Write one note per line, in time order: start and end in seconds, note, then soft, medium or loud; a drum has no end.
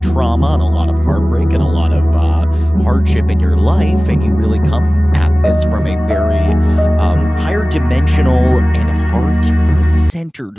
0.00 2.71 F#4 medium
0.04 2.73 D#2 medium
0.04 1.03 F#3 medium
0.04 2.72 B3 medium
0.04 1.03 B3 medium
0.04 2.72 E4 medium
0.04 1.04 E4 medium
0.04 closed hi-hat medium
0.10 1.05 F#4 medium
0.40 snare soft
0.40 closed hi-hat medium
0.73 closed hi-hat medium
1.07 1.17 F#3 medium
1.07 1.17 B3 medium
1.07 1.18 E4 medium
1.07 1.18 G#4 medium
1.07 snare medium
1.07 closed hi-hat medium
1.41 snare soft
1.41 closed hi-hat soft
1.59 snare medium
1.59 closed hi-hat medium
1.92 snare soft
1.92 closed hi-hat medium
2.07 closed hi-hat medium
2.27 closed hi-hat soft
2.42 closed hi-hat medium
2.60 closed hi-hat soft
2.74 5.42 D#2 medium
2.74 5.42 C#3 medium
2.74 3.72 F#3 medium
2.74 5.42 G#3 medium
2.74 3.73 G#3 medium
2.74 3.74 C#4 medium
2.74 10.10 F#4 medium
2.74 open hi-hat medium
2.80 3.75 F#4 medium
3.09 snare soft
3.09 closed hi-hat medium
3.43 closed hi-hat medium
3.75 5.41 F#3 medium
3.75 5.41 G#3 medium
3.75 5.42 C#4 medium
3.75 closed hi-hat medium
3.80 5.43 F#4 medium
4.10 snare medium
4.10 closed hi-hat medium
4.44 closed hi-hat medium
4.62 snare medium
4.62 closed hi-hat medium
4.96 closed hi-hat medium
5.11 snare soft
5.11 closed hi-hat medium
5.43 10.10 D#2 medium
5.43 10.10 D#3 medium
5.43 6.42 F#3 medium
5.43 10.10 A#3 medium
5.43 6.43 A#3 medium
5.43 6.43 D#4 medium
5.43 6.14 D#5 medium
5.43 closed hi-hat medium
5.49 6.44 F#4 medium
5.79 snare soft
5.79 closed hi-hat medium
6.10 6.81 E5 loud
6.10 closed hi-hat medium
6.46 6.56 F#3 medium
6.46 6.56 A#3 medium
6.46 6.57 D#4 medium
6.46 6.57 G#4 medium
6.46 closed hi-hat medium
6.78 7.76 D#5 medium
6.78 closed hi-hat medium
7.13 snare soft
7.13 closed hi-hat medium
7.32 closed hi-hat soft
7.47 closed hi-hat medium
7.65 closed hi-hat soft
7.81 closed hi-hat medium
7.99 closed hi-hat soft
8.13 9.11 F#3 medium
8.13 9.12 A#3 medium
8.13 9.13 D#4 medium
8.13 open hi-hat medium
8.18 9.14 F#4 medium
8.49 snare soft
8.49 closed hi-hat medium
8.82 closed hi-hat medium
9.14 10.10 F#3 medium
9.14 10.10 A#3 medium
9.14 10.10 D#4 medium
9.14 closed hi-hat medium
9.19 10.10 F#4 medium
9.49 closed hi-hat medium
9.69 snare soft
9.83 closed hi-hat medium